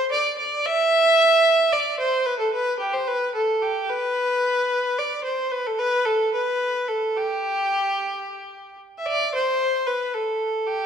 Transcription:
0.11 D5
0.38 D5
0.66 E5
1.72 D5
2.00 C5
2.26 B4
2.39 A4
2.53 B4
2.79 G4
2.94 C5
3.08 B4
3.35 A4
3.62 G4
3.89 B4
4.99 D5
5.24 C5
5.52 B4
5.67 A4
5.79 B4
6.05 A4
6.34 B4
6.88 A4
7.17 G4
8.98 E5
9.06 D5
9.34 C5
9.87 B4
10.14 A4
10.67 G4

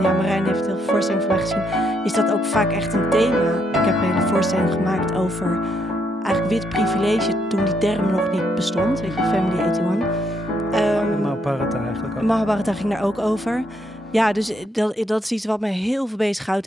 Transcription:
0.05 E2 C#5
0.45 G#3 B3 E4 B4
0.89 G#3 B3 E4 C#5
1.10 D5
1.30 A1 C#5
1.51 E5
1.72 A3 C#4 E4 F#5
2.14 A3 C#4 E4 E5
2.53 A1 D5
2.93 G#3 B3 E4
3.12 C#5
3.32 G#3 B3 E4 B4
3.74 G1 A3 C#4 E4 E5
4.15 F2 A3 D4 F4
4.35 C#5
4.56 E2 G#3 D4 F#4 B4
4.97 A1 A4
5.44 A3 C#4 E4
5.89 A3 C#4 E4
6.30 A1 C#5
6.75 G3 A3 E4 F#5
7.19 G3 A3 E4 E5
7.58 A1 D5
7.98 F3 A3 D4
8.18 C#5
8.38 F3 A3 D4 B4
8.77 A1 C#5
9.17 E3 A3 E4 F#5
9.59 E3 A3 E4 E5
10.01 A1 D5
10.48 E3 G#3 E4
10.73 C#5
11.02 E3 G#3 E4 B4
11.59 A1 E2 E3 A3 C#4 E4 C#5

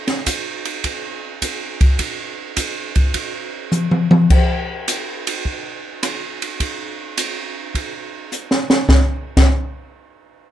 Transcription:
0.07 snare, ride
0.26 kick, hi-hat pedal, ride
0.65 ride
0.84 kick, ride
1.42 kick, hi-hat pedal, ride
1.81 kick, ride
1.99 kick, ride
2.57 kick, hi-hat pedal, ride
2.96 kick, ride
3.14 kick, ride
3.72 hi-hat pedal, high tom
3.91 high tom
4.11 high tom
4.30 kick, crash
4.88 hi-hat pedal, ride
5.27 ride
5.45 kick
6.03 cross-stick, hi-hat pedal, ride
6.42 ride
6.60 kick, ride
7.17 hi-hat pedal, ride
7.75 kick, ride
8.32 hi-hat pedal
8.51 snare
8.70 snare
8.89 kick, snare
9.37 kick, snare, crash

